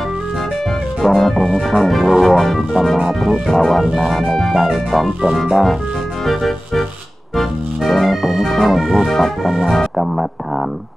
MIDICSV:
0, 0, Header, 1, 6, 480
1, 0, Start_track
1, 0, Key_signature, -3, "major"
1, 0, Tempo, 310881
1, 57, Time_signature, 4, 2, 24, 8
1, 15227, End_track
2, 0, Start_track
2, 0, Title_t, "Accordion"
2, 0, Program_c, 0, 21
2, 2453, Note_on_c, 0, 70, 85
2, 2945, Note_on_c, 0, 72, 100
2, 2951, Note_off_c, 0, 70, 0
2, 3170, Note_on_c, 0, 70, 91
2, 3190, Note_off_c, 0, 72, 0
2, 3393, Note_off_c, 0, 70, 0
2, 3416, Note_on_c, 0, 70, 78
2, 3753, Note_off_c, 0, 70, 0
2, 12045, Note_on_c, 0, 75, 105
2, 12350, Note_off_c, 0, 75, 0
2, 12369, Note_on_c, 0, 77, 96
2, 12523, Note_on_c, 0, 75, 105
2, 12524, Note_off_c, 0, 77, 0
2, 13247, Note_on_c, 0, 72, 97
2, 13274, Note_off_c, 0, 75, 0
2, 13477, Note_off_c, 0, 72, 0
2, 13495, Note_on_c, 0, 70, 100
2, 14167, Note_off_c, 0, 70, 0
2, 14219, Note_on_c, 0, 68, 84
2, 14443, Note_off_c, 0, 68, 0
2, 14461, Note_on_c, 0, 70, 82
2, 15130, Note_off_c, 0, 70, 0
2, 15227, End_track
3, 0, Start_track
3, 0, Title_t, "Clarinet"
3, 0, Program_c, 1, 71
3, 63, Note_on_c, 1, 67, 90
3, 308, Note_on_c, 1, 68, 88
3, 331, Note_off_c, 1, 67, 0
3, 778, Note_off_c, 1, 68, 0
3, 787, Note_on_c, 1, 74, 103
3, 1275, Note_on_c, 1, 72, 91
3, 1298, Note_off_c, 1, 74, 0
3, 1502, Note_off_c, 1, 72, 0
3, 1511, Note_on_c, 1, 70, 88
3, 1616, Note_off_c, 1, 70, 0
3, 1764, Note_on_c, 1, 72, 94
3, 1976, Note_off_c, 1, 72, 0
3, 1995, Note_on_c, 1, 74, 95
3, 3366, Note_off_c, 1, 74, 0
3, 3914, Note_on_c, 1, 67, 94
3, 4019, Note_off_c, 1, 67, 0
3, 4150, Note_on_c, 1, 70, 94
3, 4622, Note_on_c, 1, 75, 91
3, 4645, Note_off_c, 1, 70, 0
3, 5096, Note_off_c, 1, 75, 0
3, 5106, Note_on_c, 1, 74, 93
3, 5350, Note_on_c, 1, 70, 91
3, 5374, Note_off_c, 1, 74, 0
3, 5586, Note_off_c, 1, 70, 0
3, 5826, Note_on_c, 1, 70, 98
3, 5933, Note_off_c, 1, 70, 0
3, 6063, Note_on_c, 1, 74, 95
3, 6509, Note_off_c, 1, 74, 0
3, 6530, Note_on_c, 1, 79, 102
3, 6982, Note_off_c, 1, 79, 0
3, 7044, Note_on_c, 1, 77, 99
3, 7261, Note_on_c, 1, 74, 98
3, 7284, Note_off_c, 1, 77, 0
3, 7502, Note_off_c, 1, 74, 0
3, 7761, Note_on_c, 1, 65, 92
3, 7865, Note_off_c, 1, 65, 0
3, 8009, Note_on_c, 1, 67, 95
3, 8443, Note_off_c, 1, 67, 0
3, 8492, Note_on_c, 1, 72, 86
3, 8702, Note_off_c, 1, 72, 0
3, 8717, Note_on_c, 1, 70, 94
3, 8821, Note_off_c, 1, 70, 0
3, 8947, Note_on_c, 1, 68, 90
3, 9391, Note_off_c, 1, 68, 0
3, 9653, Note_on_c, 1, 70, 98
3, 9771, Note_off_c, 1, 70, 0
3, 9896, Note_on_c, 1, 70, 89
3, 10013, Note_off_c, 1, 70, 0
3, 10366, Note_on_c, 1, 70, 87
3, 10486, Note_off_c, 1, 70, 0
3, 11322, Note_on_c, 1, 70, 91
3, 11443, Note_off_c, 1, 70, 0
3, 15227, End_track
4, 0, Start_track
4, 0, Title_t, "Accordion"
4, 0, Program_c, 2, 21
4, 530, Note_on_c, 2, 56, 67
4, 536, Note_on_c, 2, 65, 74
4, 537, Note_on_c, 2, 60, 64
4, 702, Note_off_c, 2, 56, 0
4, 705, Note_off_c, 2, 60, 0
4, 705, Note_off_c, 2, 65, 0
4, 1006, Note_on_c, 2, 56, 65
4, 1020, Note_on_c, 2, 60, 60
4, 1021, Note_on_c, 2, 65, 68
4, 1180, Note_off_c, 2, 56, 0
4, 1187, Note_off_c, 2, 60, 0
4, 1188, Note_off_c, 2, 65, 0
4, 1497, Note_on_c, 2, 56, 71
4, 1505, Note_on_c, 2, 60, 66
4, 1510, Note_on_c, 2, 65, 83
4, 1582, Note_off_c, 2, 56, 0
4, 1586, Note_off_c, 2, 60, 0
4, 1588, Note_off_c, 2, 65, 0
4, 1744, Note_on_c, 2, 60, 58
4, 1746, Note_on_c, 2, 56, 63
4, 1756, Note_on_c, 2, 65, 70
4, 1981, Note_off_c, 2, 60, 0
4, 1982, Note_off_c, 2, 56, 0
4, 1987, Note_off_c, 2, 65, 0
4, 2465, Note_on_c, 2, 58, 65
4, 2471, Note_on_c, 2, 62, 61
4, 2480, Note_on_c, 2, 67, 73
4, 2630, Note_off_c, 2, 58, 0
4, 2633, Note_off_c, 2, 62, 0
4, 2637, Note_off_c, 2, 67, 0
4, 2925, Note_on_c, 2, 58, 78
4, 2933, Note_on_c, 2, 62, 69
4, 2941, Note_on_c, 2, 67, 82
4, 3100, Note_off_c, 2, 58, 0
4, 3104, Note_off_c, 2, 62, 0
4, 3108, Note_off_c, 2, 67, 0
4, 3400, Note_on_c, 2, 58, 85
4, 3408, Note_on_c, 2, 62, 76
4, 3415, Note_on_c, 2, 67, 94
4, 3494, Note_off_c, 2, 58, 0
4, 3498, Note_off_c, 2, 62, 0
4, 3501, Note_off_c, 2, 67, 0
4, 3649, Note_on_c, 2, 58, 78
4, 3651, Note_on_c, 2, 62, 69
4, 3661, Note_on_c, 2, 67, 83
4, 3894, Note_off_c, 2, 58, 0
4, 3896, Note_off_c, 2, 62, 0
4, 3901, Note_off_c, 2, 67, 0
4, 4371, Note_on_c, 2, 58, 68
4, 4376, Note_on_c, 2, 63, 64
4, 4388, Note_on_c, 2, 67, 77
4, 4544, Note_off_c, 2, 58, 0
4, 4546, Note_off_c, 2, 63, 0
4, 4552, Note_off_c, 2, 67, 0
4, 4844, Note_on_c, 2, 58, 67
4, 4846, Note_on_c, 2, 63, 58
4, 4856, Note_on_c, 2, 67, 69
4, 5020, Note_off_c, 2, 58, 0
4, 5022, Note_off_c, 2, 63, 0
4, 5026, Note_off_c, 2, 67, 0
4, 5333, Note_on_c, 2, 58, 72
4, 5335, Note_on_c, 2, 63, 67
4, 5345, Note_on_c, 2, 67, 81
4, 5421, Note_off_c, 2, 58, 0
4, 5422, Note_off_c, 2, 63, 0
4, 5427, Note_off_c, 2, 67, 0
4, 5581, Note_on_c, 2, 58, 66
4, 5593, Note_on_c, 2, 63, 62
4, 5598, Note_on_c, 2, 67, 70
4, 5821, Note_off_c, 2, 58, 0
4, 5827, Note_off_c, 2, 63, 0
4, 5830, Note_off_c, 2, 67, 0
4, 6295, Note_on_c, 2, 58, 67
4, 6298, Note_on_c, 2, 62, 61
4, 6309, Note_on_c, 2, 65, 78
4, 6466, Note_off_c, 2, 58, 0
4, 6468, Note_off_c, 2, 62, 0
4, 6473, Note_off_c, 2, 65, 0
4, 6786, Note_on_c, 2, 58, 68
4, 6791, Note_on_c, 2, 62, 62
4, 6791, Note_on_c, 2, 65, 68
4, 6952, Note_off_c, 2, 58, 0
4, 6954, Note_off_c, 2, 62, 0
4, 6954, Note_off_c, 2, 65, 0
4, 7255, Note_on_c, 2, 58, 75
4, 7264, Note_on_c, 2, 62, 65
4, 7272, Note_on_c, 2, 65, 79
4, 7342, Note_off_c, 2, 58, 0
4, 7347, Note_off_c, 2, 62, 0
4, 7351, Note_off_c, 2, 65, 0
4, 7488, Note_on_c, 2, 58, 68
4, 7494, Note_on_c, 2, 62, 62
4, 7501, Note_on_c, 2, 65, 72
4, 7735, Note_off_c, 2, 58, 0
4, 7738, Note_off_c, 2, 62, 0
4, 7742, Note_off_c, 2, 65, 0
4, 8205, Note_on_c, 2, 56, 70
4, 8213, Note_on_c, 2, 60, 62
4, 8219, Note_on_c, 2, 65, 76
4, 8381, Note_off_c, 2, 56, 0
4, 8386, Note_off_c, 2, 60, 0
4, 8389, Note_off_c, 2, 65, 0
4, 8690, Note_on_c, 2, 56, 63
4, 8698, Note_on_c, 2, 60, 62
4, 8700, Note_on_c, 2, 65, 68
4, 8864, Note_off_c, 2, 56, 0
4, 8868, Note_off_c, 2, 60, 0
4, 8869, Note_off_c, 2, 65, 0
4, 9162, Note_on_c, 2, 56, 71
4, 9170, Note_on_c, 2, 60, 68
4, 9179, Note_on_c, 2, 65, 79
4, 9256, Note_off_c, 2, 56, 0
4, 9260, Note_off_c, 2, 60, 0
4, 9264, Note_off_c, 2, 65, 0
4, 9414, Note_on_c, 2, 56, 62
4, 9421, Note_on_c, 2, 60, 64
4, 9432, Note_on_c, 2, 65, 69
4, 9635, Note_on_c, 2, 58, 97
4, 9639, Note_on_c, 2, 62, 90
4, 9644, Note_on_c, 2, 67, 92
4, 9658, Note_off_c, 2, 56, 0
4, 9662, Note_off_c, 2, 60, 0
4, 9667, Note_off_c, 2, 65, 0
4, 9799, Note_off_c, 2, 58, 0
4, 9802, Note_off_c, 2, 62, 0
4, 9805, Note_off_c, 2, 67, 0
4, 9894, Note_on_c, 2, 62, 90
4, 9899, Note_on_c, 2, 58, 88
4, 9903, Note_on_c, 2, 67, 83
4, 10051, Note_off_c, 2, 62, 0
4, 10054, Note_off_c, 2, 58, 0
4, 10056, Note_off_c, 2, 67, 0
4, 10384, Note_on_c, 2, 58, 90
4, 10385, Note_on_c, 2, 62, 88
4, 10386, Note_on_c, 2, 67, 90
4, 10537, Note_off_c, 2, 58, 0
4, 10537, Note_off_c, 2, 62, 0
4, 10538, Note_off_c, 2, 67, 0
4, 11343, Note_on_c, 2, 62, 90
4, 11346, Note_on_c, 2, 60, 86
4, 11346, Note_on_c, 2, 65, 95
4, 11496, Note_off_c, 2, 62, 0
4, 11498, Note_off_c, 2, 60, 0
4, 11498, Note_off_c, 2, 65, 0
4, 12051, Note_on_c, 2, 58, 77
4, 12062, Note_on_c, 2, 63, 67
4, 12067, Note_on_c, 2, 67, 81
4, 12392, Note_off_c, 2, 58, 0
4, 12398, Note_off_c, 2, 63, 0
4, 12400, Note_off_c, 2, 67, 0
4, 13020, Note_on_c, 2, 58, 73
4, 13025, Note_on_c, 2, 63, 70
4, 13037, Note_on_c, 2, 67, 86
4, 13356, Note_off_c, 2, 58, 0
4, 13359, Note_off_c, 2, 63, 0
4, 13365, Note_off_c, 2, 67, 0
4, 13978, Note_on_c, 2, 58, 72
4, 13978, Note_on_c, 2, 63, 67
4, 13991, Note_on_c, 2, 67, 84
4, 14315, Note_off_c, 2, 58, 0
4, 14315, Note_off_c, 2, 63, 0
4, 14322, Note_off_c, 2, 67, 0
4, 14940, Note_on_c, 2, 58, 82
4, 14947, Note_on_c, 2, 63, 73
4, 14951, Note_on_c, 2, 67, 86
4, 15227, Note_off_c, 2, 58, 0
4, 15227, Note_off_c, 2, 63, 0
4, 15227, Note_off_c, 2, 67, 0
4, 15227, End_track
5, 0, Start_track
5, 0, Title_t, "Fretless electric bass"
5, 0, Program_c, 3, 35
5, 46, Note_on_c, 3, 29, 89
5, 819, Note_off_c, 3, 29, 0
5, 1018, Note_on_c, 3, 36, 99
5, 1403, Note_off_c, 3, 36, 0
5, 1500, Note_on_c, 3, 29, 94
5, 1884, Note_off_c, 3, 29, 0
5, 1988, Note_on_c, 3, 31, 94
5, 2753, Note_off_c, 3, 31, 0
5, 2937, Note_on_c, 3, 38, 97
5, 3322, Note_off_c, 3, 38, 0
5, 3419, Note_on_c, 3, 31, 93
5, 3804, Note_off_c, 3, 31, 0
5, 3902, Note_on_c, 3, 39, 91
5, 4670, Note_off_c, 3, 39, 0
5, 4855, Note_on_c, 3, 34, 100
5, 5241, Note_off_c, 3, 34, 0
5, 5341, Note_on_c, 3, 39, 95
5, 5725, Note_off_c, 3, 39, 0
5, 5821, Note_on_c, 3, 34, 98
5, 6589, Note_off_c, 3, 34, 0
5, 6778, Note_on_c, 3, 41, 102
5, 7164, Note_off_c, 3, 41, 0
5, 7266, Note_on_c, 3, 34, 95
5, 7648, Note_off_c, 3, 34, 0
5, 7745, Note_on_c, 3, 29, 96
5, 8512, Note_off_c, 3, 29, 0
5, 8711, Note_on_c, 3, 36, 104
5, 9091, Note_off_c, 3, 36, 0
5, 9188, Note_on_c, 3, 29, 96
5, 9570, Note_off_c, 3, 29, 0
5, 9661, Note_on_c, 3, 31, 93
5, 9840, Note_off_c, 3, 31, 0
5, 9904, Note_on_c, 3, 31, 92
5, 10082, Note_off_c, 3, 31, 0
5, 10374, Note_on_c, 3, 31, 97
5, 10557, Note_off_c, 3, 31, 0
5, 11330, Note_on_c, 3, 34, 91
5, 11514, Note_off_c, 3, 34, 0
5, 11569, Note_on_c, 3, 39, 106
5, 12342, Note_off_c, 3, 39, 0
5, 12533, Note_on_c, 3, 43, 93
5, 12920, Note_off_c, 3, 43, 0
5, 13017, Note_on_c, 3, 34, 98
5, 13403, Note_off_c, 3, 34, 0
5, 13499, Note_on_c, 3, 39, 114
5, 14267, Note_off_c, 3, 39, 0
5, 14462, Note_on_c, 3, 43, 93
5, 14845, Note_off_c, 3, 43, 0
5, 14949, Note_on_c, 3, 34, 97
5, 15227, Note_off_c, 3, 34, 0
5, 15227, End_track
6, 0, Start_track
6, 0, Title_t, "Drums"
6, 48, Note_on_c, 9, 74, 71
6, 202, Note_off_c, 9, 74, 0
6, 525, Note_on_c, 9, 63, 82
6, 531, Note_on_c, 9, 73, 65
6, 679, Note_off_c, 9, 63, 0
6, 686, Note_off_c, 9, 73, 0
6, 774, Note_on_c, 9, 73, 65
6, 929, Note_off_c, 9, 73, 0
6, 1013, Note_on_c, 9, 74, 67
6, 1016, Note_on_c, 9, 64, 75
6, 1167, Note_off_c, 9, 74, 0
6, 1171, Note_off_c, 9, 64, 0
6, 1259, Note_on_c, 9, 63, 71
6, 1413, Note_off_c, 9, 63, 0
6, 1490, Note_on_c, 9, 73, 72
6, 1504, Note_on_c, 9, 63, 83
6, 1644, Note_off_c, 9, 73, 0
6, 1658, Note_off_c, 9, 63, 0
6, 1739, Note_on_c, 9, 73, 72
6, 1893, Note_off_c, 9, 73, 0
6, 1980, Note_on_c, 9, 64, 72
6, 1982, Note_on_c, 9, 74, 70
6, 2135, Note_off_c, 9, 64, 0
6, 2137, Note_off_c, 9, 74, 0
6, 2454, Note_on_c, 9, 63, 78
6, 2458, Note_on_c, 9, 73, 67
6, 2609, Note_off_c, 9, 63, 0
6, 2613, Note_off_c, 9, 73, 0
6, 2694, Note_on_c, 9, 73, 67
6, 2848, Note_off_c, 9, 73, 0
6, 2932, Note_on_c, 9, 74, 65
6, 2939, Note_on_c, 9, 64, 79
6, 3086, Note_off_c, 9, 74, 0
6, 3093, Note_off_c, 9, 64, 0
6, 3418, Note_on_c, 9, 73, 71
6, 3429, Note_on_c, 9, 63, 85
6, 3429, Note_on_c, 9, 64, 66
6, 3573, Note_off_c, 9, 73, 0
6, 3583, Note_off_c, 9, 63, 0
6, 3583, Note_off_c, 9, 64, 0
6, 3659, Note_on_c, 9, 73, 66
6, 3813, Note_off_c, 9, 73, 0
6, 3902, Note_on_c, 9, 74, 73
6, 3910, Note_on_c, 9, 64, 64
6, 4057, Note_off_c, 9, 74, 0
6, 4064, Note_off_c, 9, 64, 0
6, 4387, Note_on_c, 9, 63, 80
6, 4388, Note_on_c, 9, 73, 67
6, 4542, Note_off_c, 9, 63, 0
6, 4543, Note_off_c, 9, 73, 0
6, 4620, Note_on_c, 9, 73, 63
6, 4775, Note_off_c, 9, 73, 0
6, 4860, Note_on_c, 9, 64, 75
6, 4860, Note_on_c, 9, 74, 65
6, 5014, Note_off_c, 9, 64, 0
6, 5014, Note_off_c, 9, 74, 0
6, 5099, Note_on_c, 9, 63, 68
6, 5253, Note_off_c, 9, 63, 0
6, 5341, Note_on_c, 9, 63, 82
6, 5341, Note_on_c, 9, 64, 71
6, 5342, Note_on_c, 9, 73, 69
6, 5495, Note_off_c, 9, 63, 0
6, 5495, Note_off_c, 9, 64, 0
6, 5496, Note_off_c, 9, 73, 0
6, 5585, Note_on_c, 9, 73, 69
6, 5739, Note_off_c, 9, 73, 0
6, 5814, Note_on_c, 9, 74, 72
6, 5826, Note_on_c, 9, 64, 69
6, 5968, Note_off_c, 9, 74, 0
6, 5981, Note_off_c, 9, 64, 0
6, 6300, Note_on_c, 9, 73, 66
6, 6301, Note_on_c, 9, 63, 81
6, 6455, Note_off_c, 9, 73, 0
6, 6456, Note_off_c, 9, 63, 0
6, 6538, Note_on_c, 9, 73, 69
6, 6693, Note_off_c, 9, 73, 0
6, 6780, Note_on_c, 9, 64, 77
6, 6781, Note_on_c, 9, 74, 64
6, 6935, Note_off_c, 9, 64, 0
6, 6935, Note_off_c, 9, 74, 0
6, 7021, Note_on_c, 9, 63, 66
6, 7175, Note_off_c, 9, 63, 0
6, 7257, Note_on_c, 9, 73, 75
6, 7263, Note_on_c, 9, 63, 80
6, 7411, Note_off_c, 9, 73, 0
6, 7418, Note_off_c, 9, 63, 0
6, 7498, Note_on_c, 9, 73, 73
6, 7653, Note_off_c, 9, 73, 0
6, 7738, Note_on_c, 9, 74, 72
6, 7892, Note_off_c, 9, 74, 0
6, 8217, Note_on_c, 9, 63, 79
6, 8225, Note_on_c, 9, 73, 67
6, 8371, Note_off_c, 9, 63, 0
6, 8379, Note_off_c, 9, 73, 0
6, 8460, Note_on_c, 9, 73, 66
6, 8614, Note_off_c, 9, 73, 0
6, 8695, Note_on_c, 9, 64, 74
6, 8697, Note_on_c, 9, 74, 69
6, 8850, Note_off_c, 9, 64, 0
6, 8851, Note_off_c, 9, 74, 0
6, 8934, Note_on_c, 9, 63, 70
6, 9089, Note_off_c, 9, 63, 0
6, 9176, Note_on_c, 9, 63, 82
6, 9176, Note_on_c, 9, 73, 70
6, 9330, Note_off_c, 9, 73, 0
6, 9331, Note_off_c, 9, 63, 0
6, 9421, Note_on_c, 9, 73, 71
6, 9575, Note_off_c, 9, 73, 0
6, 9656, Note_on_c, 9, 74, 99
6, 9667, Note_on_c, 9, 63, 97
6, 9810, Note_off_c, 9, 74, 0
6, 9821, Note_off_c, 9, 63, 0
6, 9895, Note_on_c, 9, 63, 106
6, 9896, Note_on_c, 9, 74, 91
6, 10050, Note_off_c, 9, 63, 0
6, 10051, Note_off_c, 9, 74, 0
6, 10379, Note_on_c, 9, 74, 94
6, 10380, Note_on_c, 9, 63, 97
6, 10533, Note_off_c, 9, 74, 0
6, 10535, Note_off_c, 9, 63, 0
6, 11333, Note_on_c, 9, 74, 93
6, 11342, Note_on_c, 9, 63, 93
6, 11488, Note_off_c, 9, 74, 0
6, 11496, Note_off_c, 9, 63, 0
6, 11582, Note_on_c, 9, 74, 79
6, 11736, Note_off_c, 9, 74, 0
6, 12061, Note_on_c, 9, 73, 71
6, 12068, Note_on_c, 9, 63, 92
6, 12216, Note_off_c, 9, 73, 0
6, 12223, Note_off_c, 9, 63, 0
6, 12298, Note_on_c, 9, 73, 69
6, 12453, Note_off_c, 9, 73, 0
6, 12543, Note_on_c, 9, 74, 68
6, 12552, Note_on_c, 9, 63, 35
6, 12698, Note_off_c, 9, 74, 0
6, 12706, Note_off_c, 9, 63, 0
6, 13016, Note_on_c, 9, 63, 88
6, 13026, Note_on_c, 9, 73, 76
6, 13170, Note_off_c, 9, 63, 0
6, 13180, Note_off_c, 9, 73, 0
6, 13265, Note_on_c, 9, 73, 73
6, 13420, Note_off_c, 9, 73, 0
6, 13498, Note_on_c, 9, 63, 35
6, 13506, Note_on_c, 9, 74, 75
6, 13653, Note_off_c, 9, 63, 0
6, 13660, Note_off_c, 9, 74, 0
6, 13738, Note_on_c, 9, 64, 81
6, 13892, Note_off_c, 9, 64, 0
6, 13977, Note_on_c, 9, 63, 94
6, 13984, Note_on_c, 9, 73, 67
6, 14132, Note_off_c, 9, 63, 0
6, 14138, Note_off_c, 9, 73, 0
6, 14220, Note_on_c, 9, 73, 72
6, 14226, Note_on_c, 9, 63, 76
6, 14375, Note_off_c, 9, 73, 0
6, 14380, Note_off_c, 9, 63, 0
6, 14453, Note_on_c, 9, 74, 70
6, 14470, Note_on_c, 9, 63, 33
6, 14608, Note_off_c, 9, 74, 0
6, 14625, Note_off_c, 9, 63, 0
6, 14928, Note_on_c, 9, 73, 74
6, 14947, Note_on_c, 9, 63, 86
6, 14947, Note_on_c, 9, 64, 86
6, 15082, Note_off_c, 9, 73, 0
6, 15102, Note_off_c, 9, 63, 0
6, 15102, Note_off_c, 9, 64, 0
6, 15171, Note_on_c, 9, 73, 73
6, 15227, Note_off_c, 9, 73, 0
6, 15227, End_track
0, 0, End_of_file